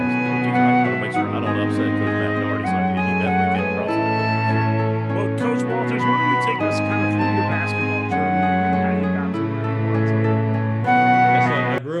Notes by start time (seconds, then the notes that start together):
Already playing: B2 D#3 F#3 B3 C#4 E4 A4 G#5
0.25 F#4
0.52 B3 F#5
0.84 F#4 E5
1.13 G#2 G#3 C4 D#4 F#5
1.43 G#4 D#5
1.73 C4 D#5
2.06 G#4
2.36 C4
2.64 F#2 F#3 A3 C#4 F#5
2.95 G#4 G#5
3.26 C#4 F#5
3.55 G#4 G#5
3.59 B4
3.77 D#5
3.85 A2 E3 C#4 E4 A5
3.99 E5
4.19 A4
4.49 C#4
4.79 A4
5.09 C#4
5.39 B2 D#3 F#3 B3
5.70 F#4
5.99 B3 B5
6.31 F#4
6.59 G#2 G#3 C4 D#4 D#5 G#5
6.91 G#4
7.18 C4 A5
7.48 G#4 G#5
7.81 C4
8.10 F#2 F#3 A3 C#4 F#5
8.42 G#4
8.73 C#4
9.03 G#4
9.32 A2 C#3 E3 E4
9.64 A4
9.94 C#4
10.24 A4
10.54 C#4
10.84 B2 D#3 F#3 B3 F#5
11.14 F#4
11.44 B3 D#5
11.74 F#4 C#5